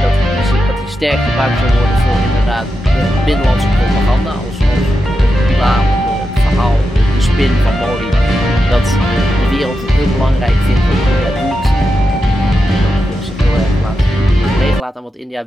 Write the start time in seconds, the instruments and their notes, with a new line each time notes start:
Already playing: fingered electric bass G1, overdriven electric guitar G2 G3
0.11 electric slide guitar D5
0.21 fingered electric bass F2, overdriven electric guitar F3 F4, electric slide guitar C5
0.36 fingered electric bass G1, overdriven electric guitar G2 G3, electric slide guitar A#4
0.54 electric slide guitar A#4
1.10 fingered electric bass D2, overdriven electric guitar D3 D4, electric slide guitar F5
1.25 fingered electric bass A#1, overdriven electric guitar A#2 A#3, electric slide guitar D5
1.41 electric slide guitar G5
1.54 fingered electric bass G1, overdriven electric guitar G2 G3, electric slide guitar F5
1.69 fingered electric bass G1, overdriven electric guitar G2 G3, electric slide guitar D5, kick, open hi-hat
1.85 electric slide guitar G5
1.98 fingered electric bass F2, overdriven electric guitar F3 F4, electric slide guitar G5, kick, open hi-hat
2.13 fingered electric bass G1, overdriven electric guitar G2 G3, snare, open hi-hat
2.42 open hi-hat
2.57 open hi-hat
2.86 fingered electric bass D2, overdriven electric guitar D3 D4, electric slide guitar F5, kick, open hi-hat
3.00 fingered electric bass G1, overdriven electric guitar G2, electric slide guitar D5, snare, open hi-hat
3.17 electric slide guitar G5
3.29 electric slide guitar F5, open hi-hat
3.44 fingered electric bass G1, overdriven electric guitar G2 G3, electric slide guitar D5, kick, open hi-hat
3.60 electric slide guitar G5, snare
3.73 fingered electric bass F2, overdriven electric guitar F3 F4, electric slide guitar G5, kick, open hi-hat
3.88 fingered electric bass G1, overdriven electric guitar G2 G3, snare, open hi-hat
4.17 open hi-hat
4.31 open hi-hat
4.61 fingered electric bass D2, overdriven electric guitar D3 D4, kick, open hi-hat
4.70 snare
4.75 fingered electric bass G1, overdriven electric guitar G2, snare, open hi-hat
5.04 electric slide guitar A#4, open hi-hat
5.20 fingered electric bass G1, overdriven electric guitar G2 G3, kick, open hi-hat
5.35 electric slide guitar C5, snare
5.49 fingered electric bass F2, overdriven electric guitar F3 F4, electric slide guitar D5, kick, open hi-hat
5.63 fingered electric bass G1, overdriven electric guitar G2 G3, electric slide guitar G5, snare, open hi-hat
5.78 electric slide guitar G5
5.92 open hi-hat
6.08 open hi-hat
6.37 fingered electric bass D2, overdriven electric guitar D3 D4, kick, open hi-hat
6.46 snare
6.51 fingered electric bass G1, overdriven electric guitar G2, snare, open hi-hat
6.80 open hi-hat
6.96 fingered electric bass G1, overdriven electric guitar G2 G3, kick, open hi-hat
7.12 snare
7.25 fingered electric bass F2, overdriven electric guitar F3 F4, kick, open hi-hat
7.39 fingered electric bass G1, overdriven electric guitar G2 G3, snare, open hi-hat
7.68 electric slide guitar F5, open hi-hat
7.83 electric slide guitar D5, open hi-hat
7.99 electric slide guitar A#4
8.12 fingered electric bass D2, overdriven electric guitar D3 D4, electric slide guitar F5, kick, open hi-hat
8.28 fingered electric bass A#1, overdriven electric guitar A#2 A#3, electric slide guitar D5, snare, open hi-hat
8.42 electric slide guitar A#4
8.57 fingered electric bass G1, overdriven electric guitar G2 G3, electric slide guitar F5, kick, open hi-hat
8.71 fingered electric bass G1, overdriven electric guitar G2 G3, electric slide guitar D5, kick, open hi-hat
8.87 electric slide guitar A#4
9.00 fingered electric bass F2, overdriven electric guitar F3 F4, electric slide guitar F5, open hi-hat
9.16 fingered electric bass G1, overdriven electric guitar G2 G3, electric slide guitar D5, snare, open hi-hat
9.31 electric slide guitar A#4
9.45 electric slide guitar G4, open hi-hat
9.60 open hi-hat
9.89 fingered electric bass D2, overdriven electric guitar D3 D4, kick, open hi-hat
10.04 fingered electric bass G1, overdriven electric guitar G2, snare, open hi-hat
10.33 open hi-hat
10.48 fingered electric bass G1, overdriven electric guitar G2 G3, kick, open hi-hat
10.65 snare
10.76 fingered electric bass F2, overdriven electric guitar F3 F4, kick, open hi-hat
10.91 fingered electric bass G1, overdriven electric guitar G2 G3, electric slide guitar A#4, snare, open hi-hat
11.07 electric slide guitar C5
11.22 electric slide guitar D5, open hi-hat
11.36 electric slide guitar F5, open hi-hat
11.51 electric slide guitar A#5
11.65 fingered electric bass D2, overdriven electric guitar D3 D4, electric slide guitar G5, kick, open hi-hat
11.74 snare
11.80 fingered electric bass G1, overdriven electric guitar G2, snare, open hi-hat
12.10 open hi-hat
12.23 fingered electric bass G1, overdriven electric guitar G2 G3, kick, open hi-hat
12.52 fingered electric bass F2, overdriven electric guitar F3 F4, kick, open hi-hat
12.67 fingered electric bass G1, overdriven electric guitar G2 G3, snare, open hi-hat
12.97 open hi-hat
13.12 open hi-hat
13.39 fingered electric bass D2, overdriven electric guitar D3 D4, kick, open hi-hat
13.55 fingered electric bass G1, overdriven electric guitar G2, snare, open hi-hat
13.85 open hi-hat
13.99 fingered electric bass G1, overdriven electric guitar G2 G3, kick, open hi-hat
14.28 fingered electric bass F2, overdriven electric guitar F3 F4, kick, open hi-hat
14.42 fingered electric bass G1, overdriven electric guitar G2 G3, electric slide guitar A#4, snare, open hi-hat
14.60 electric slide guitar C5
14.73 electric slide guitar D5, open hi-hat